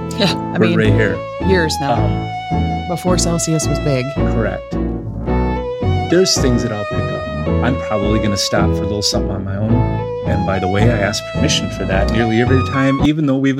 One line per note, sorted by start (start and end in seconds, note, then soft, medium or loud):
0.00 0.25 E1 medium
0.00 0.25 E2 medium
0.00 0.24 E3 medium
0.00 0.24 A3 soft
0.00 0.25 C4 soft
0.00 0.53 E4 medium
0.00 0.26 A4 medium
0.00 0.53 A4 medium
0.29 0.53 A1 medium
0.29 0.53 A2 medium
0.29 0.53 E3 medium
0.29 0.53 A3 soft
0.29 0.53 C4 soft
0.29 0.53 A4 medium
0.84 1.08 A1 medium
0.84 1.08 A2 medium
0.84 1.08 E3 medium
0.84 1.08 A3 medium
0.84 1.08 C#4 medium
0.84 1.08 E4 medium
0.84 1.08 A4 medium
0.84 1.09 A4 medium
0.84 1.15 B4 medium
1.14 1.43 C#5 medium
1.40 1.64 E1 medium
1.40 1.64 E1 soft
1.40 1.64 E2 soft
1.40 1.64 E3 soft
1.40 1.64 A3 soft
1.40 1.64 C#4 soft
1.40 1.65 E4 soft
1.40 1.64 A4 soft
1.40 1.65 A4 medium
1.40 1.68 A5 medium
1.68 1.98 G#5 medium
1.96 2.19 A1 medium
1.96 2.20 A1 medium
1.96 2.20 A2 medium
1.96 2.20 E3 medium
1.96 2.20 A3 medium
1.96 2.20 C#4 medium
1.96 2.20 E4 medium
1.96 2.20 A4 medium
1.96 3.09 F#5 medium
2.51 2.75 E1 medium
2.51 2.74 E2 medium
2.51 2.74 E3 soft
2.51 2.74 A3 soft
2.51 2.75 C#4 soft
2.51 2.75 E4 soft
2.51 2.75 A4 soft
2.51 2.75 A4 medium
3.06 3.30 A#1 medium
3.06 3.30 A#2 medium
3.06 3.30 E3 medium
3.06 3.30 A#3 medium
3.06 3.30 C#4 medium
3.06 3.30 E4 medium
3.06 3.30 F#4 medium
3.06 4.21 E5 medium
3.61 3.85 A#1 soft
3.61 3.85 A#1 medium
3.61 3.85 A#2 medium
3.61 3.85 E3 soft
3.61 3.85 A#3 soft
3.61 3.85 C#4 soft
3.61 3.85 E4 soft
3.61 3.85 F#4 soft
3.61 3.85 F#4 medium
4.17 4.40 A#1 medium
4.17 4.41 A#2 medium
4.17 4.40 E3 medium
4.17 4.40 A#3 medium
4.17 4.41 A#3 medium
4.17 4.41 C#4 medium
4.17 4.40 E4 medium
4.17 4.41 F#4 medium
4.17 4.73 C#5 medium
4.72 4.95 A#1 medium
4.72 4.95 A#2 medium
4.72 4.95 E3 soft
4.72 4.95 A#3 soft
4.72 4.95 C#4 soft
4.72 4.95 E4 soft
4.72 4.95 F#4 medium
4.72 4.96 F#4 medium
4.99 5.26 A1 medium
5.06 5.13 G#1 soft
5.14 5.20 A1 medium
5.21 5.27 A#1 medium
5.26 5.50 B1 medium
5.26 5.50 B2 medium
5.26 5.50 D#3 medium
5.26 5.50 F#3 medium
5.26 5.50 B3 medium
5.26 5.50 D#4 medium
5.26 5.50 F#4 medium
5.26 5.57 A4 medium
5.56 5.84 B4 medium
5.81 6.05 F#1 soft
5.81 6.05 F#1 medium
5.81 6.05 F#2 medium
5.81 6.05 D#3 soft
5.81 6.05 F#3 soft
5.81 6.05 B3 soft
5.81 6.05 D#4 soft
5.81 6.05 F#4 soft
5.81 6.11 F#5 loud
6.10 6.37 E5 medium
6.35 6.60 B1 medium
6.35 6.59 B2 medium
6.35 6.59 D#3 medium
6.35 6.60 F#3 medium
6.35 6.60 B3 medium
6.35 6.60 D#4 medium
6.35 6.60 F#4 medium
6.35 7.48 D#5 loud
6.90 7.15 F#1 medium
6.90 7.15 F#2 medium
6.90 7.14 D#3 soft
6.90 7.14 F#3 soft
6.90 7.15 B3 soft
6.90 7.15 D#4 soft
6.90 7.15 F#4 medium
7.20 7.46 D2 medium
7.26 7.33 C#2 soft
7.33 7.40 D2 medium
7.40 7.47 D#2 medium
7.46 7.70 E2 medium
7.46 7.70 E3 medium
7.46 7.70 A3 medium
7.46 7.70 B3 medium
7.46 7.70 E4 medium
7.46 7.70 A4 medium
7.46 8.60 C#5 medium
8.01 8.25 B1 medium
8.01 8.25 B2 soft
8.01 8.25 E3 soft
8.01 8.25 A3 soft
8.01 8.25 B3 soft
8.01 8.25 E4 soft
8.01 8.25 A4 soft
8.56 8.80 E2 medium
8.56 8.80 E3 medium
8.56 8.80 G#3 medium
8.56 8.80 B3 medium
8.56 8.81 E4 medium
8.56 8.80 G#4 medium
8.56 8.81 G#4 medium
8.56 9.13 B4 medium
9.12 9.36 B1 medium
9.12 9.36 B2 soft
9.12 9.36 E3 soft
9.12 9.36 G#3 soft
9.12 9.36 B3 soft
9.12 9.36 E4 soft
9.12 9.36 G#4 soft
9.40 9.67 G1 medium
9.48 9.55 F#1 soft
9.56 9.62 G1 soft
9.62 9.69 G#1 medium
9.67 9.91 A1 medium
9.67 9.92 A1 medium
9.67 9.92 A2 medium
9.67 9.92 C#3 medium
9.67 9.92 A3 medium
9.67 9.92 B3 medium
9.67 9.92 C#4 medium
9.67 9.92 E4 medium
9.67 9.92 A4 medium
9.72 9.99 A4 medium
9.98 10.28 B4 medium
10.24 10.47 E1 medium
10.24 10.48 E1 medium
10.24 10.48 E2 soft
10.24 10.48 C#3 soft
10.24 10.48 A3 soft
10.24 10.47 B3 soft
10.24 10.48 B3 soft
10.24 10.47 C#4 soft
10.24 10.48 E4 soft
10.24 10.47 A4 soft
10.24 10.56 G#5 medium
10.54 10.84 F#5 medium
10.79 11.02 A1 medium
10.79 11.03 A1 medium
10.79 11.03 A2 medium
10.79 11.03 C#3 medium
10.79 11.03 A3 medium
10.79 11.03 B3 medium
10.79 11.03 C#4 medium
10.79 11.03 E4 medium
10.79 11.03 A4 medium
10.79 11.93 E5 medium
11.34 11.58 E1 medium
11.34 11.58 E2 medium
11.34 11.58 C#3 soft
11.34 11.58 A3 soft
11.34 11.58 B3 soft
11.34 11.59 B3 soft
11.34 11.58 C#4 soft
11.34 11.59 E4 soft
11.34 11.59 A4 medium
11.63 11.89 A1 medium
11.71 11.77 G#1 soft
11.77 11.84 A1 medium
11.84 11.90 A#1 medium
11.90 12.13 B1 medium
11.90 12.13 B2 medium
11.90 12.13 D#3 medium
11.90 12.14 F#3 medium
11.90 12.13 B3 medium
11.90 12.14 D#4 medium
11.90 12.14 F#4 medium
11.90 12.21 D#5 medium
12.20 12.48 F#5 loud
12.45 12.68 F#1 medium
12.45 12.69 F#2 medium
12.45 12.68 D#3 soft
12.45 12.68 F#3 soft
12.45 12.68 B3 soft
12.45 12.68 D#4 soft
12.45 12.68 F#4 medium
12.45 12.69 F#4 medium
12.45 12.75 D#6 loud
12.73 13.00 C#6 medium
12.99 13.05 B1 medium
12.99 13.05 B2 medium
12.99 13.05 D#3 medium
12.99 13.05 F#3 medium
12.99 13.05 B3 medium
12.99 13.05 D#4 medium
12.99 13.05 F#4 medium
12.99 13.05 B5 loud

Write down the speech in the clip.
Yeah, I we're mean, right here. years now Um, before Celsius was big. correct. There's things that I'll pick up. I'm probably going to stop for a little something on my own. And by the way, I ask permission for that nearly every time, even though we've